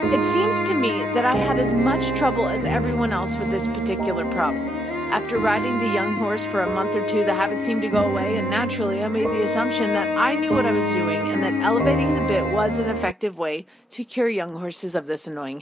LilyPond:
<<
  \new Staff \with { instrumentName = "Grand piano" } { \time 6/8 \key aes \major \tempo 4. = 46 <aes, aes' ees'' c'''>4. <c, aes' ees'' aes''>4. | ees,4. <g' ees'' bes''>4. | aes,4. <aes' ees'' c'''>4. | g,4. <bes' ees'' des'''>4. |
<aes, aes' ees'' c'''>4. <ees, g' ees'' des'''>4. | }
  \new Staff \with { instrumentName = "Cello" } { \time 6/8 \key aes \major f'4 ees'8 des'8 c'4 | bes4.~ bes16 c'16 des'16 ees'16 f'16 g'16 | f'4 ees'4. des'8 | c'4 bes8 ees'4. |
ees'4 des'8 c'4 bes8 | }
>>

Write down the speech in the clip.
It seems to me that I had as much trouble as everyone else with this particular problem. After riding the young horse for a month or two, the habit seemed to go away, and naturally I made the assumption that I knew what I was doing and that elevating the bit was an effective way to cure young horses of this annoying